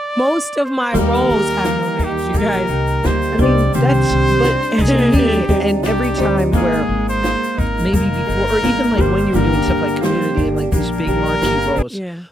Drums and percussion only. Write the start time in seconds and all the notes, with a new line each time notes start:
0.95 kick, crash, shaker
1.15 shaker
1.30 snare, shaker
1.49 shaker
1.64 snare, shaker
1.82 shaker
1.84 shaker
1.99 kick, shaker
2.18 shaker
2.34 kick, shaker
2.53 shaker
2.68 shaker
2.87 shaker
3.03 snare, shaker
3.22 shaker
3.38 kick, shaker
3.58 shaker
3.74 shaker
3.93 shaker
4.10 snare
4.28 shaker
4.44 snare, shaker
4.62 shaker
4.64 shaker
4.79 kick, shaker
4.98 shaker
5.13 kick, shaker
5.33 shaker
5.49 kick, shaker
5.68 shaker
5.83 snare, shaker
6.02 shaker
6.18 shaker
6.37 shaker
6.53 kick, shaker
6.73 shaker
7.09 shaker
7.24 snare, shaker
7.44 shaker
7.58 kick, shaker
7.77 shaker
7.94 kick, shaker
8.13 shaker
8.29 shaker
8.47 shaker
8.64 snare, shaker
8.83 shaker
8.98 kick, shaker
9.18 shaker
9.34 shaker
9.53 shaker
9.68 kick, shaker
9.88 shaker
10.02 snare, shaker
10.22 shaker
10.38 kick, shaker
10.56 shaker
10.72 kick, shaker
10.91 shaker
11.07 shaker
11.26 shaker
11.42 snare, shaker
11.61 shaker
11.76 shaker